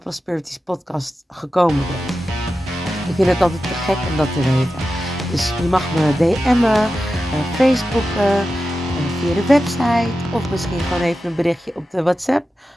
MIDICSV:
0, 0, Header, 1, 4, 480
1, 0, Start_track
1, 0, Tempo, 389610
1, 2092, Time_signature, 4, 2, 24, 8
1, 15108, End_track
2, 0, Start_track
2, 0, Title_t, "Distorted electric guitar"
2, 0, Program_c, 0, 30
2, 2092, Note_on_c, 0, 41, 109
2, 2555, Note_off_c, 0, 41, 0
2, 2570, Note_on_c, 0, 41, 78
2, 2764, Note_off_c, 0, 41, 0
2, 2811, Note_on_c, 0, 46, 100
2, 3046, Note_off_c, 0, 46, 0
2, 3047, Note_on_c, 0, 41, 75
2, 3243, Note_off_c, 0, 41, 0
2, 3292, Note_on_c, 0, 41, 106
2, 3516, Note_off_c, 0, 41, 0
2, 3521, Note_on_c, 0, 44, 101
2, 3747, Note_off_c, 0, 44, 0
2, 3752, Note_on_c, 0, 41, 70
2, 3955, Note_off_c, 0, 41, 0
2, 3993, Note_on_c, 0, 46, 108
2, 4231, Note_on_c, 0, 41, 69
2, 4236, Note_off_c, 0, 46, 0
2, 4434, Note_off_c, 0, 41, 0
2, 4476, Note_on_c, 0, 47, 120
2, 4957, Note_off_c, 0, 47, 0
2, 4957, Note_on_c, 0, 41, 109
2, 5436, Note_off_c, 0, 41, 0
2, 5440, Note_on_c, 0, 51, 98
2, 5678, Note_off_c, 0, 51, 0
2, 5686, Note_on_c, 0, 41, 79
2, 5879, Note_off_c, 0, 41, 0
2, 5932, Note_on_c, 0, 41, 98
2, 6388, Note_off_c, 0, 41, 0
2, 6402, Note_on_c, 0, 41, 73
2, 6596, Note_off_c, 0, 41, 0
2, 6633, Note_on_c, 0, 46, 108
2, 6872, Note_off_c, 0, 46, 0
2, 6878, Note_on_c, 0, 41, 74
2, 7073, Note_off_c, 0, 41, 0
2, 7117, Note_on_c, 0, 41, 107
2, 7352, Note_off_c, 0, 41, 0
2, 7362, Note_on_c, 0, 44, 111
2, 7595, Note_off_c, 0, 44, 0
2, 7603, Note_on_c, 0, 41, 76
2, 7794, Note_off_c, 0, 41, 0
2, 7837, Note_on_c, 0, 48, 105
2, 8309, Note_on_c, 0, 41, 113
2, 8310, Note_off_c, 0, 48, 0
2, 8546, Note_off_c, 0, 41, 0
2, 8550, Note_on_c, 0, 44, 111
2, 8786, Note_off_c, 0, 44, 0
2, 8797, Note_on_c, 0, 41, 104
2, 9268, Note_off_c, 0, 41, 0
2, 9272, Note_on_c, 0, 51, 105
2, 9506, Note_off_c, 0, 51, 0
2, 9516, Note_on_c, 0, 44, 102
2, 9733, Note_off_c, 0, 44, 0
2, 9738, Note_on_c, 0, 41, 92
2, 9763, Note_on_c, 0, 48, 106
2, 9787, Note_on_c, 0, 53, 112
2, 13308, Note_off_c, 0, 41, 0
2, 13313, Note_on_c, 0, 41, 99
2, 13334, Note_off_c, 0, 48, 0
2, 13339, Note_on_c, 0, 48, 100
2, 13355, Note_off_c, 0, 53, 0
2, 13360, Note_on_c, 0, 53, 106
2, 13526, Note_off_c, 0, 41, 0
2, 13540, Note_off_c, 0, 48, 0
2, 13550, Note_off_c, 0, 53, 0
2, 15108, End_track
3, 0, Start_track
3, 0, Title_t, "Picked electric bass"
3, 0, Program_c, 1, 34
3, 2087, Note_on_c, 1, 29, 102
3, 2537, Note_off_c, 1, 29, 0
3, 2558, Note_on_c, 1, 29, 84
3, 2789, Note_off_c, 1, 29, 0
3, 2810, Note_on_c, 1, 34, 91
3, 3035, Note_off_c, 1, 34, 0
3, 3050, Note_on_c, 1, 29, 78
3, 3263, Note_off_c, 1, 29, 0
3, 3271, Note_on_c, 1, 29, 78
3, 3505, Note_off_c, 1, 29, 0
3, 3512, Note_on_c, 1, 32, 97
3, 3745, Note_off_c, 1, 32, 0
3, 3753, Note_on_c, 1, 29, 86
3, 3986, Note_off_c, 1, 29, 0
3, 4004, Note_on_c, 1, 34, 100
3, 4221, Note_off_c, 1, 34, 0
3, 4229, Note_on_c, 1, 29, 75
3, 4463, Note_off_c, 1, 29, 0
3, 4472, Note_on_c, 1, 35, 96
3, 4928, Note_off_c, 1, 35, 0
3, 4968, Note_on_c, 1, 29, 81
3, 5415, Note_off_c, 1, 29, 0
3, 5440, Note_on_c, 1, 39, 103
3, 5648, Note_off_c, 1, 39, 0
3, 5655, Note_on_c, 1, 29, 77
3, 5894, Note_off_c, 1, 29, 0
3, 5929, Note_on_c, 1, 29, 102
3, 6374, Note_off_c, 1, 29, 0
3, 6404, Note_on_c, 1, 29, 76
3, 6625, Note_off_c, 1, 29, 0
3, 6632, Note_on_c, 1, 34, 90
3, 6861, Note_off_c, 1, 34, 0
3, 6876, Note_on_c, 1, 29, 83
3, 7103, Note_off_c, 1, 29, 0
3, 7135, Note_on_c, 1, 29, 82
3, 7352, Note_off_c, 1, 29, 0
3, 7375, Note_on_c, 1, 32, 104
3, 7592, Note_off_c, 1, 32, 0
3, 7606, Note_on_c, 1, 29, 80
3, 7826, Note_off_c, 1, 29, 0
3, 7837, Note_on_c, 1, 36, 105
3, 8283, Note_off_c, 1, 36, 0
3, 8311, Note_on_c, 1, 29, 97
3, 8537, Note_off_c, 1, 29, 0
3, 8552, Note_on_c, 1, 32, 95
3, 8777, Note_off_c, 1, 32, 0
3, 8794, Note_on_c, 1, 29, 89
3, 9240, Note_off_c, 1, 29, 0
3, 9263, Note_on_c, 1, 39, 104
3, 9491, Note_off_c, 1, 39, 0
3, 9505, Note_on_c, 1, 32, 95
3, 9732, Note_off_c, 1, 32, 0
3, 9750, Note_on_c, 1, 29, 103
3, 13198, Note_off_c, 1, 29, 0
3, 13308, Note_on_c, 1, 29, 90
3, 13509, Note_off_c, 1, 29, 0
3, 15108, End_track
4, 0, Start_track
4, 0, Title_t, "Drums"
4, 2091, Note_on_c, 9, 36, 106
4, 2094, Note_on_c, 9, 46, 85
4, 2215, Note_off_c, 9, 36, 0
4, 2217, Note_off_c, 9, 46, 0
4, 2346, Note_on_c, 9, 46, 67
4, 2469, Note_off_c, 9, 46, 0
4, 2568, Note_on_c, 9, 46, 93
4, 2577, Note_on_c, 9, 38, 119
4, 2691, Note_off_c, 9, 46, 0
4, 2701, Note_off_c, 9, 38, 0
4, 2812, Note_on_c, 9, 36, 118
4, 2812, Note_on_c, 9, 46, 66
4, 2935, Note_off_c, 9, 36, 0
4, 2935, Note_off_c, 9, 46, 0
4, 3048, Note_on_c, 9, 46, 81
4, 3051, Note_on_c, 9, 36, 92
4, 3172, Note_off_c, 9, 46, 0
4, 3174, Note_off_c, 9, 36, 0
4, 3289, Note_on_c, 9, 46, 67
4, 3413, Note_off_c, 9, 46, 0
4, 3525, Note_on_c, 9, 46, 88
4, 3534, Note_on_c, 9, 38, 121
4, 3648, Note_off_c, 9, 46, 0
4, 3655, Note_off_c, 9, 38, 0
4, 3655, Note_on_c, 9, 38, 33
4, 3768, Note_on_c, 9, 46, 63
4, 3778, Note_off_c, 9, 38, 0
4, 3892, Note_off_c, 9, 46, 0
4, 4001, Note_on_c, 9, 46, 84
4, 4008, Note_on_c, 9, 36, 111
4, 4124, Note_off_c, 9, 46, 0
4, 4131, Note_off_c, 9, 36, 0
4, 4247, Note_on_c, 9, 46, 61
4, 4371, Note_off_c, 9, 46, 0
4, 4481, Note_on_c, 9, 46, 85
4, 4491, Note_on_c, 9, 38, 124
4, 4604, Note_off_c, 9, 46, 0
4, 4614, Note_off_c, 9, 38, 0
4, 4726, Note_on_c, 9, 46, 61
4, 4849, Note_off_c, 9, 46, 0
4, 4970, Note_on_c, 9, 36, 98
4, 4971, Note_on_c, 9, 46, 78
4, 5093, Note_off_c, 9, 36, 0
4, 5094, Note_off_c, 9, 46, 0
4, 5218, Note_on_c, 9, 46, 55
4, 5341, Note_off_c, 9, 46, 0
4, 5459, Note_on_c, 9, 46, 83
4, 5469, Note_on_c, 9, 38, 118
4, 5582, Note_off_c, 9, 46, 0
4, 5592, Note_off_c, 9, 38, 0
4, 5696, Note_on_c, 9, 46, 56
4, 5819, Note_off_c, 9, 46, 0
4, 5924, Note_on_c, 9, 49, 103
4, 5929, Note_on_c, 9, 36, 108
4, 6047, Note_off_c, 9, 49, 0
4, 6052, Note_off_c, 9, 36, 0
4, 6168, Note_on_c, 9, 46, 64
4, 6291, Note_off_c, 9, 46, 0
4, 6396, Note_on_c, 9, 46, 83
4, 6405, Note_on_c, 9, 38, 112
4, 6519, Note_off_c, 9, 46, 0
4, 6529, Note_off_c, 9, 38, 0
4, 6638, Note_on_c, 9, 46, 67
4, 6642, Note_on_c, 9, 36, 119
4, 6761, Note_off_c, 9, 46, 0
4, 6766, Note_off_c, 9, 36, 0
4, 6874, Note_on_c, 9, 46, 88
4, 6881, Note_on_c, 9, 36, 84
4, 6997, Note_off_c, 9, 46, 0
4, 7004, Note_off_c, 9, 36, 0
4, 7115, Note_on_c, 9, 46, 65
4, 7239, Note_off_c, 9, 46, 0
4, 7355, Note_on_c, 9, 46, 86
4, 7365, Note_on_c, 9, 38, 120
4, 7478, Note_off_c, 9, 46, 0
4, 7488, Note_off_c, 9, 38, 0
4, 7598, Note_on_c, 9, 46, 63
4, 7721, Note_off_c, 9, 46, 0
4, 7831, Note_on_c, 9, 46, 86
4, 7837, Note_on_c, 9, 36, 114
4, 7954, Note_off_c, 9, 46, 0
4, 7960, Note_off_c, 9, 36, 0
4, 8076, Note_on_c, 9, 46, 65
4, 8199, Note_off_c, 9, 46, 0
4, 8314, Note_on_c, 9, 46, 84
4, 8324, Note_on_c, 9, 38, 119
4, 8437, Note_off_c, 9, 46, 0
4, 8447, Note_off_c, 9, 38, 0
4, 8554, Note_on_c, 9, 36, 113
4, 8556, Note_on_c, 9, 46, 64
4, 8677, Note_off_c, 9, 36, 0
4, 8680, Note_off_c, 9, 46, 0
4, 8794, Note_on_c, 9, 36, 105
4, 8797, Note_on_c, 9, 46, 81
4, 8917, Note_off_c, 9, 36, 0
4, 8921, Note_off_c, 9, 46, 0
4, 9038, Note_on_c, 9, 46, 62
4, 9162, Note_off_c, 9, 46, 0
4, 9285, Note_on_c, 9, 46, 81
4, 9295, Note_on_c, 9, 38, 122
4, 9409, Note_off_c, 9, 46, 0
4, 9419, Note_off_c, 9, 38, 0
4, 9528, Note_on_c, 9, 46, 56
4, 9538, Note_on_c, 9, 38, 69
4, 9652, Note_off_c, 9, 46, 0
4, 9661, Note_off_c, 9, 38, 0
4, 9754, Note_on_c, 9, 36, 121
4, 9757, Note_on_c, 9, 49, 101
4, 9877, Note_off_c, 9, 36, 0
4, 9880, Note_off_c, 9, 49, 0
4, 9990, Note_on_c, 9, 36, 63
4, 9992, Note_on_c, 9, 49, 46
4, 10113, Note_off_c, 9, 36, 0
4, 10115, Note_off_c, 9, 49, 0
4, 10219, Note_on_c, 9, 57, 53
4, 10342, Note_off_c, 9, 57, 0
4, 10469, Note_on_c, 9, 36, 69
4, 10472, Note_on_c, 9, 49, 50
4, 10592, Note_off_c, 9, 36, 0
4, 10595, Note_off_c, 9, 49, 0
4, 10710, Note_on_c, 9, 57, 49
4, 10833, Note_off_c, 9, 57, 0
4, 10954, Note_on_c, 9, 36, 66
4, 10960, Note_on_c, 9, 49, 54
4, 11077, Note_off_c, 9, 36, 0
4, 11083, Note_off_c, 9, 49, 0
4, 11202, Note_on_c, 9, 57, 57
4, 11326, Note_off_c, 9, 57, 0
4, 11432, Note_on_c, 9, 36, 64
4, 11432, Note_on_c, 9, 49, 51
4, 11555, Note_off_c, 9, 36, 0
4, 11555, Note_off_c, 9, 49, 0
4, 11670, Note_on_c, 9, 57, 59
4, 11793, Note_off_c, 9, 57, 0
4, 11909, Note_on_c, 9, 38, 89
4, 12032, Note_off_c, 9, 38, 0
4, 12142, Note_on_c, 9, 48, 102
4, 12265, Note_off_c, 9, 48, 0
4, 12389, Note_on_c, 9, 48, 95
4, 12512, Note_off_c, 9, 48, 0
4, 12630, Note_on_c, 9, 47, 99
4, 12753, Note_off_c, 9, 47, 0
4, 12874, Note_on_c, 9, 45, 108
4, 12997, Note_off_c, 9, 45, 0
4, 13115, Note_on_c, 9, 43, 105
4, 13238, Note_off_c, 9, 43, 0
4, 13299, Note_on_c, 9, 49, 97
4, 13307, Note_on_c, 9, 36, 114
4, 13309, Note_on_c, 9, 38, 99
4, 13422, Note_off_c, 9, 49, 0
4, 13431, Note_off_c, 9, 36, 0
4, 13432, Note_off_c, 9, 38, 0
4, 15108, End_track
0, 0, End_of_file